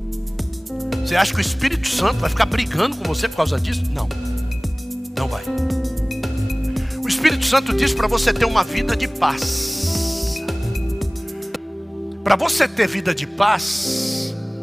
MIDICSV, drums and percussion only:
0, 0, Header, 1, 2, 480
1, 0, Start_track
1, 0, Tempo, 530973
1, 355, Time_signature, 4, 2, 24, 8
1, 10449, End_track
2, 0, Start_track
2, 0, Title_t, "Drums"
2, 116, Note_on_c, 9, 82, 74
2, 207, Note_off_c, 9, 82, 0
2, 245, Note_on_c, 9, 82, 44
2, 335, Note_off_c, 9, 82, 0
2, 353, Note_on_c, 9, 46, 70
2, 355, Note_on_c, 9, 36, 100
2, 356, Note_on_c, 9, 82, 33
2, 444, Note_off_c, 9, 46, 0
2, 446, Note_off_c, 9, 36, 0
2, 446, Note_off_c, 9, 82, 0
2, 480, Note_on_c, 9, 46, 48
2, 571, Note_off_c, 9, 46, 0
2, 599, Note_on_c, 9, 82, 74
2, 690, Note_off_c, 9, 82, 0
2, 724, Note_on_c, 9, 82, 44
2, 815, Note_off_c, 9, 82, 0
2, 835, Note_on_c, 9, 36, 99
2, 836, Note_on_c, 9, 38, 104
2, 836, Note_on_c, 9, 46, 68
2, 838, Note_on_c, 9, 82, 32
2, 925, Note_off_c, 9, 36, 0
2, 926, Note_off_c, 9, 38, 0
2, 926, Note_off_c, 9, 46, 0
2, 929, Note_off_c, 9, 82, 0
2, 962, Note_on_c, 9, 46, 48
2, 1053, Note_off_c, 9, 46, 0
2, 1075, Note_on_c, 9, 82, 80
2, 1166, Note_off_c, 9, 82, 0
2, 1202, Note_on_c, 9, 46, 32
2, 1204, Note_on_c, 9, 82, 47
2, 1292, Note_off_c, 9, 46, 0
2, 1294, Note_off_c, 9, 82, 0
2, 1315, Note_on_c, 9, 36, 106
2, 1317, Note_on_c, 9, 46, 66
2, 1320, Note_on_c, 9, 82, 32
2, 1406, Note_off_c, 9, 36, 0
2, 1408, Note_off_c, 9, 46, 0
2, 1410, Note_off_c, 9, 82, 0
2, 1442, Note_on_c, 9, 46, 46
2, 1533, Note_off_c, 9, 46, 0
2, 1559, Note_on_c, 9, 82, 74
2, 1650, Note_off_c, 9, 82, 0
2, 1685, Note_on_c, 9, 46, 34
2, 1685, Note_on_c, 9, 75, 78
2, 1687, Note_on_c, 9, 82, 45
2, 1775, Note_off_c, 9, 46, 0
2, 1775, Note_off_c, 9, 75, 0
2, 1777, Note_off_c, 9, 82, 0
2, 1795, Note_on_c, 9, 36, 107
2, 1796, Note_on_c, 9, 38, 104
2, 1796, Note_on_c, 9, 46, 70
2, 1798, Note_on_c, 9, 82, 32
2, 1885, Note_off_c, 9, 36, 0
2, 1886, Note_off_c, 9, 38, 0
2, 1886, Note_off_c, 9, 46, 0
2, 1888, Note_off_c, 9, 82, 0
2, 1921, Note_on_c, 9, 46, 44
2, 2012, Note_off_c, 9, 46, 0
2, 2036, Note_on_c, 9, 75, 76
2, 2038, Note_on_c, 9, 82, 78
2, 2126, Note_off_c, 9, 75, 0
2, 2128, Note_off_c, 9, 82, 0
2, 2164, Note_on_c, 9, 82, 46
2, 2255, Note_off_c, 9, 82, 0
2, 2275, Note_on_c, 9, 36, 111
2, 2275, Note_on_c, 9, 46, 68
2, 2278, Note_on_c, 9, 82, 35
2, 2365, Note_off_c, 9, 36, 0
2, 2366, Note_off_c, 9, 46, 0
2, 2368, Note_off_c, 9, 82, 0
2, 2403, Note_on_c, 9, 46, 44
2, 2494, Note_off_c, 9, 46, 0
2, 2516, Note_on_c, 9, 82, 77
2, 2606, Note_off_c, 9, 82, 0
2, 2642, Note_on_c, 9, 46, 32
2, 2644, Note_on_c, 9, 82, 49
2, 2732, Note_off_c, 9, 46, 0
2, 2734, Note_off_c, 9, 82, 0
2, 2754, Note_on_c, 9, 36, 110
2, 2756, Note_on_c, 9, 38, 99
2, 2756, Note_on_c, 9, 46, 66
2, 2758, Note_on_c, 9, 82, 33
2, 2845, Note_off_c, 9, 36, 0
2, 2846, Note_off_c, 9, 38, 0
2, 2846, Note_off_c, 9, 46, 0
2, 2848, Note_off_c, 9, 82, 0
2, 2883, Note_on_c, 9, 46, 46
2, 2883, Note_on_c, 9, 75, 58
2, 2973, Note_off_c, 9, 46, 0
2, 2973, Note_off_c, 9, 75, 0
2, 2999, Note_on_c, 9, 82, 81
2, 3090, Note_off_c, 9, 82, 0
2, 3122, Note_on_c, 9, 46, 32
2, 3124, Note_on_c, 9, 82, 47
2, 3213, Note_off_c, 9, 46, 0
2, 3215, Note_off_c, 9, 82, 0
2, 3234, Note_on_c, 9, 36, 107
2, 3235, Note_on_c, 9, 46, 62
2, 3238, Note_on_c, 9, 82, 33
2, 3324, Note_off_c, 9, 36, 0
2, 3326, Note_off_c, 9, 46, 0
2, 3328, Note_off_c, 9, 82, 0
2, 3363, Note_on_c, 9, 46, 45
2, 3363, Note_on_c, 9, 75, 62
2, 3454, Note_off_c, 9, 46, 0
2, 3454, Note_off_c, 9, 75, 0
2, 3476, Note_on_c, 9, 82, 77
2, 3567, Note_off_c, 9, 82, 0
2, 3603, Note_on_c, 9, 46, 31
2, 3605, Note_on_c, 9, 82, 43
2, 3693, Note_off_c, 9, 46, 0
2, 3695, Note_off_c, 9, 82, 0
2, 3714, Note_on_c, 9, 36, 112
2, 3715, Note_on_c, 9, 38, 104
2, 3715, Note_on_c, 9, 46, 64
2, 3717, Note_on_c, 9, 82, 34
2, 3805, Note_off_c, 9, 36, 0
2, 3805, Note_off_c, 9, 38, 0
2, 3805, Note_off_c, 9, 46, 0
2, 3808, Note_off_c, 9, 82, 0
2, 3842, Note_on_c, 9, 46, 44
2, 3933, Note_off_c, 9, 46, 0
2, 3956, Note_on_c, 9, 82, 84
2, 4046, Note_off_c, 9, 82, 0
2, 4081, Note_on_c, 9, 75, 76
2, 4084, Note_on_c, 9, 82, 44
2, 4172, Note_off_c, 9, 75, 0
2, 4174, Note_off_c, 9, 82, 0
2, 4194, Note_on_c, 9, 36, 115
2, 4195, Note_on_c, 9, 46, 66
2, 4197, Note_on_c, 9, 82, 38
2, 4284, Note_off_c, 9, 36, 0
2, 4285, Note_off_c, 9, 46, 0
2, 4288, Note_off_c, 9, 82, 0
2, 4323, Note_on_c, 9, 46, 45
2, 4413, Note_off_c, 9, 46, 0
2, 4438, Note_on_c, 9, 82, 76
2, 4528, Note_off_c, 9, 82, 0
2, 4563, Note_on_c, 9, 82, 46
2, 4653, Note_off_c, 9, 82, 0
2, 4674, Note_on_c, 9, 36, 105
2, 4675, Note_on_c, 9, 38, 103
2, 4675, Note_on_c, 9, 46, 66
2, 4677, Note_on_c, 9, 82, 33
2, 4765, Note_off_c, 9, 36, 0
2, 4765, Note_off_c, 9, 38, 0
2, 4765, Note_off_c, 9, 46, 0
2, 4768, Note_off_c, 9, 82, 0
2, 4802, Note_on_c, 9, 46, 43
2, 4893, Note_off_c, 9, 46, 0
2, 4917, Note_on_c, 9, 82, 88
2, 5007, Note_off_c, 9, 82, 0
2, 5044, Note_on_c, 9, 46, 31
2, 5046, Note_on_c, 9, 82, 50
2, 5134, Note_off_c, 9, 46, 0
2, 5136, Note_off_c, 9, 82, 0
2, 5153, Note_on_c, 9, 36, 111
2, 5157, Note_on_c, 9, 46, 61
2, 5159, Note_on_c, 9, 82, 31
2, 5244, Note_off_c, 9, 36, 0
2, 5247, Note_off_c, 9, 46, 0
2, 5249, Note_off_c, 9, 82, 0
2, 5283, Note_on_c, 9, 46, 44
2, 5374, Note_off_c, 9, 46, 0
2, 5398, Note_on_c, 9, 82, 87
2, 5489, Note_off_c, 9, 82, 0
2, 5523, Note_on_c, 9, 46, 30
2, 5523, Note_on_c, 9, 75, 77
2, 5526, Note_on_c, 9, 82, 47
2, 5614, Note_off_c, 9, 46, 0
2, 5614, Note_off_c, 9, 75, 0
2, 5616, Note_off_c, 9, 82, 0
2, 5634, Note_on_c, 9, 36, 111
2, 5637, Note_on_c, 9, 38, 105
2, 5637, Note_on_c, 9, 46, 64
2, 5639, Note_on_c, 9, 82, 34
2, 5724, Note_off_c, 9, 36, 0
2, 5727, Note_off_c, 9, 38, 0
2, 5727, Note_off_c, 9, 46, 0
2, 5729, Note_off_c, 9, 82, 0
2, 5763, Note_on_c, 9, 46, 43
2, 5853, Note_off_c, 9, 46, 0
2, 5874, Note_on_c, 9, 75, 78
2, 5877, Note_on_c, 9, 82, 81
2, 5965, Note_off_c, 9, 75, 0
2, 5967, Note_off_c, 9, 82, 0
2, 6004, Note_on_c, 9, 82, 50
2, 6095, Note_off_c, 9, 82, 0
2, 6114, Note_on_c, 9, 36, 101
2, 6114, Note_on_c, 9, 46, 65
2, 6117, Note_on_c, 9, 82, 36
2, 6204, Note_off_c, 9, 36, 0
2, 6205, Note_off_c, 9, 46, 0
2, 6207, Note_off_c, 9, 82, 0
2, 6241, Note_on_c, 9, 46, 44
2, 6331, Note_off_c, 9, 46, 0
2, 6355, Note_on_c, 9, 82, 77
2, 6445, Note_off_c, 9, 82, 0
2, 6479, Note_on_c, 9, 46, 27
2, 6482, Note_on_c, 9, 82, 47
2, 6570, Note_off_c, 9, 46, 0
2, 6572, Note_off_c, 9, 82, 0
2, 6595, Note_on_c, 9, 36, 109
2, 6595, Note_on_c, 9, 38, 96
2, 6595, Note_on_c, 9, 46, 63
2, 6597, Note_on_c, 9, 82, 34
2, 6685, Note_off_c, 9, 38, 0
2, 6685, Note_off_c, 9, 46, 0
2, 6686, Note_off_c, 9, 36, 0
2, 6688, Note_off_c, 9, 82, 0
2, 6722, Note_on_c, 9, 46, 41
2, 6722, Note_on_c, 9, 75, 63
2, 6812, Note_off_c, 9, 46, 0
2, 6812, Note_off_c, 9, 75, 0
2, 6837, Note_on_c, 9, 82, 85
2, 6928, Note_off_c, 9, 82, 0
2, 6964, Note_on_c, 9, 46, 29
2, 6967, Note_on_c, 9, 82, 44
2, 7055, Note_off_c, 9, 46, 0
2, 7057, Note_off_c, 9, 82, 0
2, 7075, Note_on_c, 9, 36, 106
2, 7079, Note_on_c, 9, 46, 63
2, 7081, Note_on_c, 9, 82, 32
2, 7165, Note_off_c, 9, 36, 0
2, 7169, Note_off_c, 9, 46, 0
2, 7171, Note_off_c, 9, 82, 0
2, 7203, Note_on_c, 9, 46, 44
2, 7203, Note_on_c, 9, 75, 57
2, 7293, Note_off_c, 9, 46, 0
2, 7293, Note_off_c, 9, 75, 0
2, 7317, Note_on_c, 9, 82, 86
2, 7407, Note_off_c, 9, 82, 0
2, 7443, Note_on_c, 9, 46, 29
2, 7445, Note_on_c, 9, 82, 47
2, 7533, Note_off_c, 9, 46, 0
2, 7536, Note_off_c, 9, 82, 0
2, 7555, Note_on_c, 9, 36, 111
2, 7557, Note_on_c, 9, 38, 94
2, 7557, Note_on_c, 9, 46, 61
2, 7559, Note_on_c, 9, 82, 31
2, 7645, Note_off_c, 9, 36, 0
2, 7647, Note_off_c, 9, 38, 0
2, 7647, Note_off_c, 9, 46, 0
2, 7649, Note_off_c, 9, 82, 0
2, 7683, Note_on_c, 9, 46, 40
2, 7774, Note_off_c, 9, 46, 0
2, 7798, Note_on_c, 9, 82, 82
2, 7888, Note_off_c, 9, 82, 0
2, 7923, Note_on_c, 9, 75, 78
2, 7925, Note_on_c, 9, 82, 44
2, 8013, Note_off_c, 9, 75, 0
2, 8016, Note_off_c, 9, 82, 0
2, 8035, Note_on_c, 9, 36, 104
2, 8036, Note_on_c, 9, 46, 66
2, 8038, Note_on_c, 9, 82, 34
2, 8126, Note_off_c, 9, 36, 0
2, 8126, Note_off_c, 9, 46, 0
2, 8129, Note_off_c, 9, 82, 0
2, 8161, Note_on_c, 9, 46, 44
2, 8252, Note_off_c, 9, 46, 0
2, 8277, Note_on_c, 9, 82, 75
2, 8368, Note_off_c, 9, 82, 0
2, 8405, Note_on_c, 9, 82, 45
2, 8496, Note_off_c, 9, 82, 0
2, 8515, Note_on_c, 9, 36, 97
2, 8516, Note_on_c, 9, 38, 90
2, 8516, Note_on_c, 9, 46, 60
2, 8518, Note_on_c, 9, 82, 33
2, 8606, Note_off_c, 9, 36, 0
2, 8607, Note_off_c, 9, 38, 0
2, 8607, Note_off_c, 9, 46, 0
2, 8609, Note_off_c, 9, 82, 0
2, 8644, Note_on_c, 9, 46, 44
2, 8735, Note_off_c, 9, 46, 0
2, 8760, Note_on_c, 9, 82, 82
2, 8850, Note_off_c, 9, 82, 0
2, 8887, Note_on_c, 9, 46, 30
2, 8889, Note_on_c, 9, 82, 48
2, 8977, Note_off_c, 9, 46, 0
2, 8979, Note_off_c, 9, 82, 0
2, 8996, Note_on_c, 9, 36, 102
2, 8999, Note_on_c, 9, 46, 58
2, 9001, Note_on_c, 9, 82, 30
2, 9086, Note_off_c, 9, 36, 0
2, 9089, Note_off_c, 9, 46, 0
2, 9092, Note_off_c, 9, 82, 0
2, 9127, Note_on_c, 9, 46, 44
2, 9218, Note_off_c, 9, 46, 0
2, 9241, Note_on_c, 9, 82, 77
2, 9332, Note_off_c, 9, 82, 0
2, 9365, Note_on_c, 9, 46, 31
2, 9365, Note_on_c, 9, 75, 74
2, 9367, Note_on_c, 9, 82, 43
2, 9455, Note_off_c, 9, 46, 0
2, 9455, Note_off_c, 9, 75, 0
2, 9458, Note_off_c, 9, 82, 0
2, 9476, Note_on_c, 9, 36, 104
2, 9479, Note_on_c, 9, 38, 92
2, 9479, Note_on_c, 9, 46, 62
2, 9482, Note_on_c, 9, 82, 33
2, 9567, Note_off_c, 9, 36, 0
2, 9570, Note_off_c, 9, 38, 0
2, 9570, Note_off_c, 9, 46, 0
2, 9572, Note_off_c, 9, 82, 0
2, 9606, Note_on_c, 9, 46, 41
2, 9697, Note_off_c, 9, 46, 0
2, 9720, Note_on_c, 9, 75, 82
2, 9722, Note_on_c, 9, 82, 79
2, 9810, Note_off_c, 9, 75, 0
2, 9813, Note_off_c, 9, 82, 0
2, 9847, Note_on_c, 9, 82, 42
2, 9938, Note_off_c, 9, 82, 0
2, 9956, Note_on_c, 9, 36, 98
2, 9958, Note_on_c, 9, 46, 67
2, 9960, Note_on_c, 9, 82, 35
2, 10047, Note_off_c, 9, 36, 0
2, 10048, Note_off_c, 9, 46, 0
2, 10050, Note_off_c, 9, 82, 0
2, 10085, Note_on_c, 9, 46, 44
2, 10176, Note_off_c, 9, 46, 0
2, 10199, Note_on_c, 9, 82, 73
2, 10289, Note_off_c, 9, 82, 0
2, 10325, Note_on_c, 9, 46, 30
2, 10327, Note_on_c, 9, 82, 44
2, 10416, Note_off_c, 9, 46, 0
2, 10418, Note_off_c, 9, 82, 0
2, 10449, End_track
0, 0, End_of_file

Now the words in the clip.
Você acha que o Espírito Santo vai ficar brigando com você por causa disso? Não, não vai. O Espírito Santo diz para você ter uma vida de paz. Para você ter vida de paz,